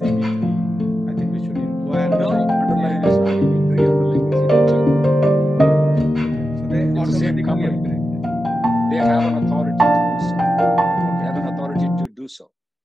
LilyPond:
<<
  \new Staff \with { instrumentName = "Felt piano" } { \time 4/4 \key g \minor \tempo 4 = 79 << { c''8 r2 c''16 ees''16 f''16 g''8. | d''4 bes'8. c''16 d''16 bes'8 c''16 d''8 ees''8~ | ees''8 r2 r8 f''16 g''16 a''8 | f''4 a''8. g''16 f''16 a''8 r4 r16 | } \\ { <f' a'>4. r2 r8 | <g' bes'>4 <d' g'>4 <g' bes'>4. bes'8~ | bes'4. r2 r8 | <bes' d''>4 <d'' f''>4 <bes' d''>2 | } >> }
  \new Staff \with { instrumentName = "Felt piano" } { \clef bass \time 4/4 \key g \minor a,8 f8 a8 f8 c'8 f8 a8 f8 | g,8 d8 g8 d8 bes8 d8 g8 d8 | ees,8 bes,8 ees8 bes,8 f8 bes,8 bes8 bes,8 | bes,8 f8 d'8 f8 f'8 f8 d'8 f8 | }
>>